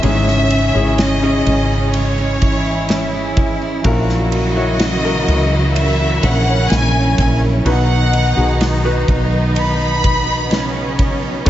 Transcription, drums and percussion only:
0.03 ride medium
0.28 snare soft
0.50 ride medium
0.98 snare loud
0.98 ride medium
1.47 ride soft
1.94 ride medium
2.42 kick medium
2.42 ride medium
2.89 snare loud
2.89 ride medium
3.37 kick medium
3.37 ride medium
3.84 kick loud
3.84 ride medium
4.09 snare soft
4.32 ride medium
4.80 snare loud
4.80 ride medium
5.28 ride soft
5.76 ride medium
6.23 ride medium
6.70 snare loud
6.70 ride medium
7.18 kick medium
7.18 ride medium
7.66 ride medium
8.13 ride medium
8.61 snare medium
8.61 ride medium
9.08 kick medium
9.08 ride medium
9.56 ride medium
10.04 kick medium
10.04 ride medium
10.51 snare loud
10.51 ride medium
10.99 kick loud
10.99 ride medium

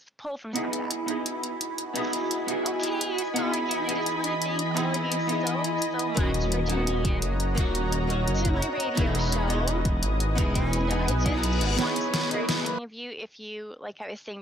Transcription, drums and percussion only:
0.56 closed hi-hat medium
0.73 closed hi-hat medium
0.91 closed hi-hat medium
1.08 closed hi-hat medium
1.26 closed hi-hat medium
1.43 closed hi-hat medium
1.61 closed hi-hat medium
1.78 closed hi-hat medium
1.96 closed hi-hat medium
2.13 closed hi-hat medium
2.31 closed hi-hat medium
2.48 closed hi-hat medium
2.66 closed hi-hat medium
2.83 closed hi-hat medium
3.01 closed hi-hat medium
3.18 closed hi-hat medium
3.36 closed hi-hat medium
3.54 closed hi-hat medium
3.71 closed hi-hat medium
3.89 closed hi-hat medium
4.06 closed hi-hat medium
4.24 closed hi-hat medium
4.42 closed hi-hat medium
4.59 closed hi-hat medium
4.77 closed hi-hat medium
4.94 closed hi-hat medium
5.12 closed hi-hat medium
5.29 closed hi-hat medium
5.47 closed hi-hat medium
5.64 closed hi-hat medium
5.82 closed hi-hat medium
5.99 closed hi-hat medium
6.17 kick loud
6.17 closed hi-hat medium
6.34 closed hi-hat medium
6.52 closed hi-hat medium
6.70 closed hi-hat medium
6.87 closed hi-hat medium
7.05 kick medium
7.05 closed hi-hat medium
7.22 closed hi-hat medium
7.40 closed hi-hat medium
7.57 kick loud
7.57 closed hi-hat medium
7.75 closed hi-hat medium
7.92 closed hi-hat medium
8.10 closed hi-hat medium
8.28 closed hi-hat medium
8.45 kick medium
8.45 closed hi-hat medium
8.62 closed hi-hat medium
8.80 closed hi-hat medium
8.97 kick loud
8.97 closed hi-hat medium
9.15 closed hi-hat medium
9.32 closed hi-hat medium
9.50 closed hi-hat medium
9.68 closed hi-hat medium
9.85 kick medium
9.85 closed hi-hat medium
10.03 closed hi-hat medium
10.20 closed hi-hat medium
10.38 kick loud
10.38 closed hi-hat medium
10.55 kick medium
10.55 closed hi-hat medium
10.73 closed hi-hat medium
10.91 closed hi-hat medium
11.08 closed hi-hat medium
11.26 kick medium
11.26 closed hi-hat medium
11.43 closed hi-hat medium
11.61 closed hi-hat medium
11.79 snare soft
11.79 closed hi-hat medium
11.96 closed hi-hat medium
12.14 snare soft
12.14 closed hi-hat medium
12.31 closed hi-hat medium
12.49 snare medium
12.49 closed hi-hat medium
12.66 closed hi-hat medium

